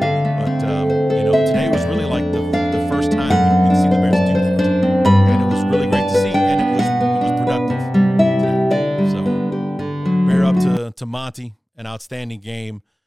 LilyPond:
\new Staff \with { instrumentName = "Nylon-string guitar" } { \time 2/4 \key d \dorian \tempo 4 = 70 << { f''4. e''8 | d''4 f''4 | \key g \major fis''4 a''8 c''8 | b''4 a''8 g''8 |
fis''4. e''8 | d''4 r4 | } \\ { d16 a16 c'16 a'16 c''16 a'16 c'16 a16 | f,16 a16 d'16 a'16 d'16 a'16 d'16 a16 | fis,16 c'16 d'16 c''16 d''16 c''16 d'16 c'16 | g,16 b16 d'16 b'16 d''16 b'16 d'16 b16 |
b,16 b16 d'16 b'16 c16 g16 e'16 g'16 | d16 g16 b16 g'16 d16 fis16 a16 fis'16 | } >> }